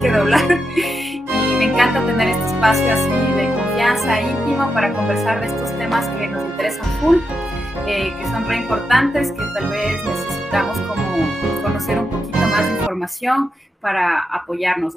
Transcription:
Already playing: F1 F2 C#4 G#4 C#5 C#6
0.37 F3 F4 G#4 C#5 F5
0.83 F3 C#4 G#4 C#5 F5
1.28 F#1 F#2 C4 D#4 F#4 C5 D#5 F#5 C6
1.39 A#4 D#5 F#5
1.51 F#4 D#5 F#5
1.62 A#4 D#5 F#5
1.73 F#3 A#3 F#4 A#4 D#5 F#5 A#5
1.84 A#4 D#5 F#5
1.94 D#5 F#5
1.98 F#4
2.06 A#4 D#5 F#5
2.17 F#3 D#4 F#4 D#5 F#5
2.29 A#4 D#5 F#5
2.40 F#4 D#5 F#5
2.52 A#4 D#5 F#5
2.64 C#4 F#4 C5 C#5 D#5 C#6
2.76 G#4 C5 D#5
2.87 F#4 C5 D#5
2.99 G#4 C5 D#5
3.09 G#3 C4 F#4 G#4 C5 D#5 C6
3.21 G#4 C5 D#5
3.32 F#4 C5 D#5
3.43 G#4 C5 D#5
3.54 G#3 F#4 G#4 A#4 C5 D#5 G#5
3.65 G#4 C5 D#5
3.77 F#4 C5 D#5
3.89 G#4 C5 D#5
4.00 F1 F2 G#3 C4 F4 G#4 C5 C#5 G#5 C6
4.12 G#4 F5
4.23 A#3 F4 A#4 C#5 G#5 A#5
4.35 G#4 F5
4.46 F#1 F#2 D#3 C#4 D#4 C#5 F#5
4.59 D#4 A#4 D#5
4.69 C#4 C#5 F#5
4.81 D#4 A#4 D#5
4.92 G#1 G#2 D#3 G#3 D#4 G#4 C5 G#5
5.05 G#4 D#5
5.18 D#4 C5 G#5
5.29 G#4 D#5
5.41 C#2 C#3 F3 F4 C#5 F5 G#5
5.53 G#4 F5
5.65 F4 C#5 G#5
5.76 G#4 F5
5.87 A#2 F4 C#5 G#5
5.98 G#4 F5
6.10 C3 F4 C#5 G#5
6.20 F5
6.25 G#4 F5
6.33 C#3 F4 C#5 G#5
6.46 G#4 F5
6.59 D#3 F4 C5 C#5 G#5 C6
6.70 G#4 F5
6.82 C#2 C#3 F3 C#4 F4 A#4 A#5, concert bass drum, crash
7.05 C#2 C#3 F3 C#4 F4
7.29 C#2 C#3 F3 C#4 F4 G#4 C#5 G#5
7.52 C#2 C#3 F3 C#4 F4
7.75 C#2 C#3 F3 C#4 F4 G#4 C#5 F5
7.98 C#2 C#3 F3 C#4 F4
8.23 A#1 A#2 F3 C#4 F4 A#4 A#5
8.46 A#1 A#2 F3 C#4 F4 A#4
8.69 A#1 A#2 F3 C#4 F4 A#4 C#5
8.92 A#1 A#2 F3 C#4 F4 A#4
9.15 A#1 A#2 F3 C#4 F4 A#4 C#5
9.38 A#1 A#2 F3 C#4 F4 A#4 F5 F6
9.60 F#1 F#2 F3 F#3 A#3 C#4 F4 A#4 D#5 D#6
9.84 F#1 F#2 F#3 C#4 F4 A#4
10.06 F#1 F#2 F3 F#3 C#4 F4 A#4 C#5 C#6
10.28 F#1 F#2 F#3 C#4 F4 A#4
10.51 F#1 F#2 F3 F#3 C#4 F4 A#4 C#5 A#5
10.74 F#1 F#2 F#3 C#4 F4 A#4
10.96 F1 F2 G#3 C#4 F4 G#4 C#5 C#6
11.19 F1 F2 G#3 C#4 F4 G#4
11.42 F1 F2 F3 G#3 C#4 F4 G#4 C#5
11.65 F1 F2 G#3 C#4 F4 G#4
11.87 F1 F2 F3 G#3 C#4 F4 G#4 C#5
12.11 F1 F2 G#3 C#4 F4 G#4
12.33 F#1 F#2 D#3 F#3 A#3 D#4 F#4 A#4 C5 D#5 C6
12.56 F#1 F#2 A#3 D#4 F#4
12.79 F#1 F#2 A#3 D#4 F#4 A#4 A#5

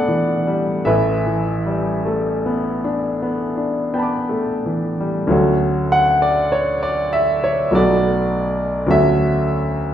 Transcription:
Already playing: A1 A2 A3 B3 D4 D5 E5 F#5 A5
0.08 E3
0.47 G3
0.85 A1 A2 B4 E5
1.26 E3
1.66 G3
2.06 A3
2.46 B3
2.84 D4
3.22 B3
3.57 D4
3.94 B3 G5 A5
3.99 B5 D6
4.29 A3
4.66 E3
5.00 G3
5.27 D2 F#3 A3 C#4
5.32 F#4
5.92 F#5
6.22 D5
6.52 C#5
6.83 D5
7.13 E5
7.44 C#5
7.71 B1 F#3 A3 B3 F#4 D5
8.86 D2 F#3 A3 C#4
8.91 F#4 E5

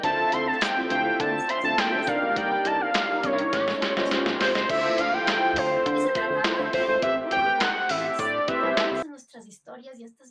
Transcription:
0.03 D2 D3 F3 A3 C4 E4 F4 A4 C5 E5 A5, kick, closed hi-hat
0.32 D2 C6, muted clean electric guitar stroke, closed hi-hat
0.47 F4 C5 F5 A5
0.61 G5, muted clean electric guitar stroke, snare, clap, closed hi-hat
0.76 C4 E4 F4 A4, muted clean electric guitar stroke
0.90 D2 F4 C5 F5 G5, closed hi-hat
1.05 F4 C5 F5
1.20 D3 A5, kick, closed hi-hat
1.34 muted clean electric guitar stroke
1.48 F4 C5 E5 C6, closed hi-hat
1.63 D2 C4 E4 F4 A4 A5, muted clean electric guitar stroke
1.78 G5, snare, clap, closed hi-hat
1.92 D2 F4 C5 E5
2.06 C2 C3 D#3 G3 A#3 D4 D#4 G4 A#4 D5 F5, kick, closed hi-hat
2.21 B1, muted clean electric guitar stroke
2.36 C2 D#4 A#4 D5 G5, kick, closed hi-hat
2.50 muted clean electric guitar stroke
2.65 C2 D#4 A#4 D#5 A5, closed hi-hat
2.80 D#4 A#4 D5 F5
2.94 snare, clap, closed hi-hat
3.09 D4 D#4 G4 A#4, muted clean electric guitar stroke
3.23 C2 C#5, kick, closed hi-hat
3.38 muted clean electric guitar stroke, closed hi-hat
3.53 A1 A3 C#4, kick, snare, closed hi-hat
3.67 muted clean electric guitar stroke, snare
3.82 F4 G4 C#5, snare, closed hi-hat
3.96 G1 C#4 F4 G4 C5 D#5, snare
4.11 muted clean electric guitar stroke, snare, closed hi-hat
4.26 B1, muted clean electric guitar stroke, snare
4.40 C2 F4 G4 C5 C#5, snare, open hi-hat
4.55 C#2 F4 G4 C5 D#5, snare, closed hi-hat
4.69 D2 D3 F3 A3 C4 E4 F4 A4 C5 E5, kick, closed hi-hat, crash
4.98 D2 F5, muted clean electric guitar stroke, closed hi-hat
5.13 E4 F4 A4 C5 F5 G5
5.27 snare, clap, closed hi-hat
5.43 muted clean electric guitar stroke
5.56 D2 F4 C5 F5, kick, open hi-hat
5.71 F4 C5 F5
5.86 D3, kick, closed hi-hat
6.01 muted clean electric guitar stroke
6.15 F4 C5 E5, kick, closed hi-hat
6.30 D2, muted clean electric guitar stroke
6.44 E4 F4 A4 C5, muted clean electric guitar stroke, snare, clap, closed hi-hat
6.58 D2 F4 C5 E5
6.73 G1 E4 F4 A4 C5 E5, kick, open hi-hat
6.88 G#1 E4 F4 A4 C5, muted clean electric guitar stroke
7.02 A1 C4 G4 B4 E5, kick, closed hi-hat
7.16 muted clean electric guitar stroke
7.31 A1 C4 G4 C5 G5, closed hi-hat
7.45 C4 G4 B4
7.60 F#5, snare, clap, closed hi-hat
7.75 muted clean electric guitar stroke
7.89 A1 E5, open hi-hat
8.04 muted clean electric guitar stroke
8.19 A2 D5, muted clean electric guitar stroke, kick, closed hi-hat
8.33 muted clean electric guitar stroke
8.48 C4 E4 G4 B4 C5 E5, kick, closed hi-hat
8.62 C2 C4 G4 C5
8.77 muted clean electric guitar stroke, snare, clap, closed hi-hat
8.92 C2, muted clean electric guitar stroke

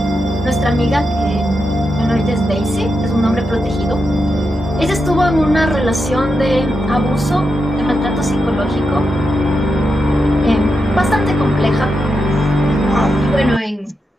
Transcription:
Already playing: G1 D2 G3 D4 F5 A5
4.08 G4
4.83 A#4
7.86 C4
10.25 D4

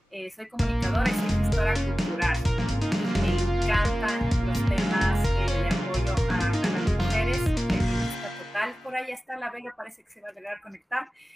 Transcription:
0.59 A#1 C#3 A#3 F4, kick, closed hi-hat
0.82 G#1, closed hi-hat
0.95 kick
1.06 G#3, snare, open hi-hat
1.18 snare
1.29 F1, closed hi-hat
1.52 A#4, kick, closed hi-hat
1.75 C#4, closed hi-hat
1.99 snare, closed hi-hat
2.22 A#1, closed hi-hat
2.34 closed hi-hat
2.45 A#1 A#4, kick, closed hi-hat
2.58 A#3, snare
2.68 G#1, closed hi-hat
2.81 D#4, closed hi-hat
2.92 G#3, snare, closed hi-hat
3.04 A#3, snare
3.15 F1 G#3, snare, open hi-hat
3.28 F4, snare
3.38 closed hi-hat
3.62 closed hi-hat
3.74 D#4, kick
3.85 A#3, kick, closed hi-hat
4.08 closed hi-hat
4.21 A#1
4.31 A#1 A#3, kick, closed hi-hat
4.55 G#1, closed hi-hat
4.67 kick
4.78 G#3, snare, open hi-hat
4.91 snare
5.01 F1, closed hi-hat
5.24 A#4, kick, closed hi-hat
5.48 C#4, closed hi-hat
5.71 snare, closed hi-hat
5.94 A#1, closed hi-hat
6.07 closed hi-hat
6.17 A#1 A#4, kick, closed hi-hat
6.30 A#3, snare
6.40 G#1, closed hi-hat
6.53 D#4, closed hi-hat
6.64 G#3, snare, closed hi-hat
6.76 A#3, snare
6.87 F1 G#3, kick, closed hi-hat
6.99 F4, snare
7.10 closed hi-hat
7.33 A#2, closed hi-hat
7.46 D#4, kick
7.57 A#3, closed hi-hat
7.69 A#1, snare
7.80 A#1 C#3 A#3 F4, kick, crash

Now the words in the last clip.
soy comunicadora y soy gestora cultural y me encantan los temas eh, de apoyo a, las mujeres, feminista total. Por ahí está la Vega, parece que se va a llegar a conectar.